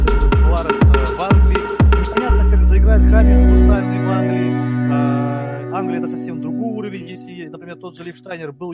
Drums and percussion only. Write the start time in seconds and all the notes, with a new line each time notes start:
0.08 cross-stick, shaker
0.20 shaker
0.32 kick, cross-stick, shaker
0.45 shaker
0.57 shaker
0.70 cross-stick, shaker
0.81 kick, shaker
0.94 cross-stick, shaker
1.06 shaker
1.19 shaker
1.31 kick, cross-stick, shaker
1.43 shaker
1.55 cross-stick, shaker
1.68 shaker
1.80 kick, shaker
1.92 cross-stick, shaker
2.04 shaker
2.17 cross-stick, shaker